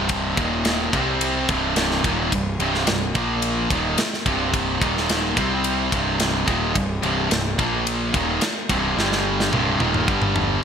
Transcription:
Already playing: picked electric bass C1, overdriven electric guitar C2 G2 C3
0.09 kick, ride
0.37 picked electric bass D#1, overdriven electric guitar D#2 A#2 D#3, kick, ride
0.65 snare, ride
0.93 picked electric bass C2, overdriven electric guitar C3 G3 C4, kick, ride
1.21 ride
1.47 picked electric bass C1, overdriven electric guitar C2 G2 C3, kick, ride
1.76 snare, ride
1.91 snare
2.04 picked electric bass D#1, overdriven electric guitar D#2 A#2 D#3, kick, ride
2.32 picked electric bass C1, overdriven electric guitar C2 G2, kick, ride
2.59 picked electric bass C1, overdriven electric guitar C2 G2 C3, ride
2.75 snare
2.87 picked electric bass C1, overdriven electric guitar C2 G2, snare, ride
3.15 picked electric bass A#1, overdriven electric guitar A#2 F3 A#3, kick, ride
3.42 ride
3.70 picked electric bass D#1, overdriven electric guitar D#2 A#2 D#3, kick, ride
3.98 muted overdriven electric guitar stroke, muted distorted electric guitar stroke, snare, ride
4.13 snare
4.26 picked electric bass C1, overdriven electric guitar C2 G2 C3, kick, ride
4.54 kick, ride
4.80 picked electric bass D#1, overdriven electric guitar D#2 A#2 D#3, kick, ride
4.97 snare
5.09 snare, ride
5.36 picked electric bass C2, overdriven electric guitar C3 G3 C4, kick, ride
5.64 ride
5.90 picked electric bass C1, overdriven electric guitar C2 G2 C3, kick, ride
6.20 snare, ride
6.46 picked electric bass D#1, overdriven electric guitar D#2 A#2 D#3, kick, ride
6.74 picked electric bass C1, overdriven electric guitar C2 G2, kick, ride
7.02 picked electric bass C1, overdriven electric guitar C2 G2 C3, ride
7.30 picked electric bass C1, overdriven electric guitar C2 G2, snare, ride
7.58 picked electric bass A#1, overdriven electric guitar A#2 F3 A#3, kick, ride
7.87 ride
8.14 picked electric bass D#1, overdriven electric guitar D#2 A#2 D#3, kick, ride
8.41 muted overdriven electric guitar stroke, muted distorted electric guitar stroke, snare, ride
8.69 picked electric bass C1, overdriven electric guitar C2 G2 C3, kick, ride
8.97 picked electric bass G1, overdriven electric guitar G2 D3 G3, snare
9.12 snare
9.40 snare
9.52 picked electric bass C1, overdriven electric guitar C2 G2 C3, high tom
9.80 picked electric bass D#1, overdriven electric guitar D#2 A#2 D#3, high tom
9.94 mid tom
10.08 picked electric bass G1, overdriven electric guitar G2 D3 G3, kick
10.22 mid tom
10.36 mid tom

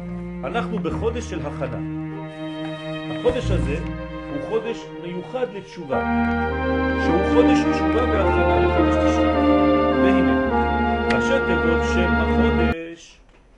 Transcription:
Already playing: double bass section A#1, cello section F3, viola section G#4, violin section A#4 D5
0.89 double bass section D#2, cello section D#3
2.15 viola section G4, violin section A#4 D#5
3.40 double bass section A#1, violin section C5
4.66 viola section G4, violin section A#4
5.91 double bass section D#2, french horn section G3 A#4, viola section A#3, cello section A#3, bassoon A#3, violin section G4 A#4 G5, oboe A#4, flute section G5
6.51 viola section C4, cello section C4, oboe C5
7.08 viola section D4, cello section D4, oboe D5
7.64 viola section D#4, cello section D#4, oboe D#5
8.16 cello section G4
8.20 french horn section A3 C5, bassoon C4, viola section F4, cello section F4, clarinet A4, violin section A4 C5 F5, oboe F5, flute section A5
8.78 viola section D#4, cello section D#4, oboe D#5
9.35 viola section D4, cello section D4, clarinet G4, oboe D5
9.92 cello section C4, viola section C4, oboe C5
10.50 double bass section D2, french horn section G#3 A#4, viola section A#3, bassoon A#3, cello section A#3, clarinet F4, violin section G#4 A#4 F5, oboe A#4, flute section G#5
11.66 clarinet A#4
12.23 clarinet G#4

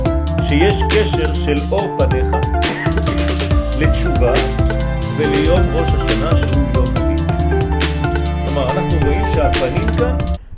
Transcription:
0.05 808-style bass D2, clean electric guitar D3, synth pluck E4 E5, kick, closed hi-hat
0.27 808-style bass E2, clean electric guitar E3, closed hi-hat
0.38 808-style bass D2, synth pluck F4 F5, kick
0.48 808-style bass D2, clean electric guitar D3, closed hi-hat
0.61 synth pluck G4 G5
0.70 808-style bass D2, clean electric guitar D3, kick, closed hi-hat
0.81 synth pluck A4 A5
0.91 clean electric guitar D3, snare, clap, closed hi-hat
0.99 closed hi-hat
1.06 closed hi-hat
1.13 808-style bass D2, synth pluck F4 F5, kick, closed hi-hat
1.21 closed hi-hat
1.25 cross-stick, closed hi-hat
1.28 closed hi-hat
1.35 clean electric guitar F3, closed hi-hat
1.56 clean electric guitar F3, open hi-hat
1.78 clean electric guitar D3, 808-style bass F3, synth pluck A4 A5, closed hi-hat
2.00 808-style bass D2, closed hi-hat
2.11 808-style bass D2, synth pluck G4 G5, kick
2.21 clean electric guitar D3
2.33 synth pluck A4 A5
2.43 808-style bass D2, clean electric guitar D3, kick, closed hi-hat
2.54 synth pluck F4 F5
2.64 clean electric guitar D3, snare, clap, closed hi-hat
2.86 808-style bass D2, clean electric guitar E3, synth pluck E4 E5, kick, closed hi-hat
2.92 closed hi-hat
2.97 cross-stick, closed hi-hat
3.03 closed hi-hat
3.07 808-style bass D2, clean electric guitar F3, synth pluck D4 D5, kick, snare, closed hi-hat
3.19 snare
3.29 clean electric guitar F3, snare, closed hi-hat
3.36 closed hi-hat
3.41 808-style bass F2, snare, closed hi-hat
3.50 808-style bass A1, clean electric guitar A2, string section A3 C4 G4 C5, synth pluck D4 D5, kick, crash
3.72 clean electric guitar C3, closed hi-hat
3.84 808-style bass A1, synth pluck E4 E5, kick
3.94 808-style bass A1, clean electric guitar A2, closed hi-hat
4.06 synth pluck F4 F5
4.15 808-style bass A1, clean electric guitar A2, kick, closed hi-hat
4.27 synth pluck G4 G5
4.37 clean electric guitar A2, snare, clap, closed hi-hat
4.44 closed hi-hat
4.52 closed hi-hat
4.58 808-style bass A1, clean electric guitar C3, synth pluck E4 E5, kick, closed hi-hat
4.66 closed hi-hat
4.70 cross-stick, closed hi-hat
4.73 closed hi-hat
4.80 clean electric guitar E3, closed hi-hat
5.02 808-style bass A2, clean electric guitar E3, open hi-hat
5.23 808-style bass A1, clean electric guitar A2, synth pluck G4 G5, closed hi-hat
5.35 snare
5.45 808-style bass A1, clean electric guitar C3, closed hi-hat
5.56 808-style bass A1, synth pluck F4 F5, kick
5.67 clean electric guitar A2
5.78 808-style bass C2, synth pluck G4 G5
5.88 808-style bass G1, clean electric guitar A2, kick, closed hi-hat
6.00 synth pluck E4 E5
6.09 clean electric guitar A2, snare, clap, closed hi-hat
6.31 808-style bass E2, clean electric guitar C3, synth pluck D4 D5, kick, closed hi-hat
6.37 closed hi-hat
6.43 cross-stick, closed hi-hat
6.48 closed hi-hat
6.52 808-style bass A1, clean electric guitar E3, kick, closed hi-hat
6.74 808-style bass A1, clean electric guitar E3, synth pluck C4 C5, kick, closed hi-hat, open hi-hat
6.86 closed hi-hat
6.96 808-style bass D2, clean electric guitar D3, string section D3 D4 A4, synth pluck E4 E5, kick, closed hi-hat
7.18 808-style bass E2, clean electric guitar E3, closed hi-hat
7.29 808-style bass D2, synth pluck F4 F5, kick
7.39 808-style bass D2, clean electric guitar D3, closed hi-hat
7.51 synth pluck G4 G5
7.61 808-style bass D2, clean electric guitar D3, kick, closed hi-hat
7.72 synth pluck A4 A5
7.82 clean electric guitar D3, snare, clap, closed hi-hat
7.90 closed hi-hat
7.97 closed hi-hat
8.04 808-style bass D2, synth pluck F4 F5, kick, closed hi-hat
8.11 closed hi-hat
8.15 cross-stick, closed hi-hat
8.18 closed hi-hat
8.26 clean electric guitar F3, closed hi-hat
8.47 clean electric guitar F3, open hi-hat
8.69 clean electric guitar D3, 808-style bass F3, synth pluck A4 A5, closed hi-hat
8.90 808-style bass D2, closed hi-hat
9.02 808-style bass D2, synth pluck G4 G5, kick
9.12 clean electric guitar D3
9.23 synth pluck A4 A5
9.33 808-style bass D2, clean electric guitar D3, kick, closed hi-hat
9.44 synth pluck F4 F5
9.54 clean electric guitar D3, snare, clap, closed hi-hat
9.76 808-style bass D2, clean electric guitar E3, synth pluck E4 E5, kick, closed hi-hat
9.82 closed hi-hat
9.88 cross-stick, closed hi-hat
9.93 closed hi-hat
9.98 808-style bass D2, clean electric guitar F3, synth pluck D4 D5, kick, closed hi-hat
10.20 808-style bass D2, clean electric guitar F3, kick, closed hi-hat
10.27 closed hi-hat

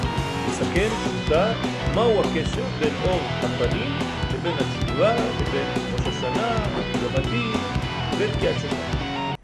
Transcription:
Already playing: overdriven electric guitar E2 B2 E3
0.03 picked electric bass F1, lead electric guitar A#4, kick
0.16 picked electric bass F#1, overdriven electric guitar F#2 C#3 F#3, kick, open hi-hat
0.34 picked electric bass E1
0.47 picked electric bass E2, snare
0.62 picked electric bass F#2, snare
0.76 picked electric bass B1, overdriven electric guitar B2 F#3 B3, kick, crash
0.91 picked electric bass B1, lead electric guitar B4
1.05 picked electric bass B1, overdriven electric guitar B2 F#3, snare, crash
1.21 picked electric bass B1
1.27 kick
1.34 picked electric bass D2, overdriven electric guitar B2 F#3, lead electric guitar B4, kick, crash
1.50 picked electric bass B1, lead electric guitar D5
1.63 overdriven electric guitar B2 F#3 B3, picked electric bass B2, snare, crash
1.81 picked electric bass B1, lead electric guitar E5
1.86 kick
1.93 picked electric bass B1, overdriven electric guitar B2 F#3, lead electric guitar D5, kick, crash
2.08 picked electric bass B1
2.24 picked electric bass B1, overdriven electric guitar B2 F#3, lead electric guitar D5, snare, crash
2.39 picked electric bass B1
2.46 kick
2.53 picked electric bass B1, overdriven electric guitar B2 F#3, kick, crash
2.82 picked electric bass F#2, overdriven electric guitar B2 F#3 B3, lead electric guitar D5 F#5, snare, crash
2.99 picked electric bass D#2, lead electric guitar D5 F#5
3.05 kick
3.11 picked electric bass E1, overdriven electric guitar E2 B2 E3, lead electric guitar D5 F#5, kick, crash
3.27 picked electric bass E1, lead electric guitar B4 E5
3.40 picked electric bass E1, overdriven electric guitar E2 B2, lead electric guitar B4 E5, snare, crash
3.57 picked electric bass E1, lead electric guitar B4 E5
3.64 kick
3.70 picked electric bass G#1, overdriven electric guitar E2 B2, lead electric guitar B4 D5, kick, crash
3.85 picked electric bass E1, lead electric guitar B4 D5
3.99 overdriven electric guitar E2 B2 E3, picked electric bass E2, lead electric guitar B4 D5, snare, crash
4.15 picked electric bass E1, lead electric guitar B4
4.23 kick
4.29 picked electric bass E1, overdriven electric guitar E2 B2, kick, crash
4.44 picked electric bass E1, lead electric guitar B4
4.58 picked electric bass E1, overdriven electric guitar E2 B2, snare, crash
4.74 picked electric bass E1, lead electric guitar D5
4.81 kick
4.87 picked electric bass E1, overdriven electric guitar E2 B2, lead electric guitar E5, kick, crash
5.03 lead electric guitar B4
5.16 picked electric bass B1, overdriven electric guitar E2 B2 E3, snare, crash
5.31 picked electric bass E1
5.39 kick
5.45 picked electric bass B1, overdriven electric guitar B2 F#3 B3, kick, crash
5.49 distorted electric guitar B2
5.61 picked electric bass B1
5.75 picked electric bass B1, overdriven electric guitar B2 F#3, snare, crash
5.90 picked electric bass B1
5.98 kick
6.04 picked electric bass D2, overdriven electric guitar B2 F#3, lead electric guitar B5, kick, crash
6.08 distorted electric guitar F#3
6.20 picked electric bass B1, lead electric guitar A5
6.34 overdriven electric guitar B2 F#3 B3, picked electric bass B2, lead electric guitar F#5, snare, crash
6.49 picked electric bass B1, lead electric guitar E5
6.57 kick
6.64 picked electric bass B1, overdriven electric guitar B2 F#3, lead electric guitar D5, kick, crash
6.79 picked electric bass B1, lead electric guitar B4
6.94 picked electric bass B1, overdriven electric guitar B2 F#3, lead electric guitar A4, snare, crash
7.09 picked electric bass B1, lead electric guitar F#4
7.17 kick
7.24 picked electric bass B1, overdriven electric guitar B2 F#3, lead electric guitar E4, kick, crash
7.41 lead electric guitar D4
7.51 picked electric bass F#2, overdriven electric guitar B2 F#3 B3, snare, crash
7.69 picked electric bass B1
7.75 kick
7.81 picked electric bass E1, overdriven electric guitar E2 B2 E3, lead electric guitar B4, kick, crash
7.97 picked electric bass E1, lead electric guitar F#4
8.10 picked electric bass E1, overdriven electric guitar E2 B2, lead electric guitar B4, snare, crash
8.27 picked electric bass E1, lead electric guitar D5
8.34 kick
8.40 picked electric bass G#1, overdriven electric guitar E2 B2, lead electric guitar B4, kick, crash
8.56 picked electric bass E1, lead electric guitar D5
8.68 overdriven electric guitar E2 B2 E3, picked electric bass E2, snare, crash
8.73 lead electric guitar E5
8.86 picked electric bass G#1, lead electric guitar D5
8.93 kick
8.98 overdriven electric guitar F#2 C#3 F#3, lead electric guitar F#5
9.17 lead electric guitar A#5
9.28 overdriven electric guitar F#2 C#3, lead electric guitar F#5

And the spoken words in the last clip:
לסכם פשוטה, מהו הקשר בין אור הפנים לבין התשובה, לבין ראש השנה, יום הדין ותקיעת שופר.